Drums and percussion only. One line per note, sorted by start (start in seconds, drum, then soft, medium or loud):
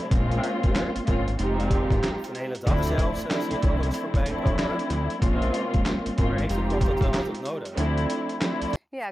0.11 kick loud
0.11 closed hi-hat loud
0.31 closed hi-hat soft
0.44 closed hi-hat medium
0.63 kick loud
0.63 closed hi-hat soft
0.75 snare loud
0.75 clap medium
0.75 closed hi-hat medium
0.96 closed hi-hat medium
1.07 kick medium
1.07 closed hi-hat medium
1.28 closed hi-hat medium
1.39 closed hi-hat medium
1.60 closed hi-hat soft
1.71 kick medium
1.71 closed hi-hat medium
1.91 kick loud
1.91 snare soft
1.91 closed hi-hat soft
2.03 snare loud
2.03 clap medium
2.03 closed hi-hat medium
2.24 closed hi-hat medium
2.35 closed hi-hat medium
2.55 closed hi-hat medium
2.67 kick loud
2.67 closed hi-hat loud
2.87 closed hi-hat soft
2.98 kick medium
2.98 closed hi-hat medium
3.19 closed hi-hat soft
3.31 snare loud
3.31 clap medium
3.31 closed hi-hat medium
3.51 closed hi-hat medium
3.62 kick medium
3.62 closed hi-hat medium
3.83 closed hi-hat medium
3.94 closed hi-hat medium
4.14 kick medium
4.14 closed hi-hat soft
4.26 closed hi-hat medium
4.46 kick loud
4.46 closed hi-hat soft
4.59 snare loud
4.59 clap medium
4.59 closed hi-hat medium
4.79 closed hi-hat medium
4.90 closed hi-hat medium
5.10 closed hi-hat medium
5.22 kick loud
5.22 closed hi-hat loud
5.42 closed hi-hat soft
5.54 closed hi-hat medium
5.74 kick loud
5.74 closed hi-hat soft
5.86 snare loud
5.86 clap medium
5.86 closed hi-hat medium
6.06 closed hi-hat medium
6.18 kick medium
6.18 closed hi-hat medium
6.38 closed hi-hat medium
6.49 closed hi-hat medium
6.70 closed hi-hat soft
6.81 kick loud
6.81 closed hi-hat medium
7.01 kick medium
7.01 snare soft
7.01 closed hi-hat soft
7.14 snare loud
7.14 clap medium
7.14 closed hi-hat medium
7.35 closed hi-hat medium
7.45 closed hi-hat medium
7.65 closed hi-hat medium
7.77 closed hi-hat loud
7.97 closed hi-hat soft
8.10 closed hi-hat medium
8.29 closed hi-hat soft
8.41 snare loud
8.41 clap medium
8.41 closed hi-hat medium
8.62 closed hi-hat medium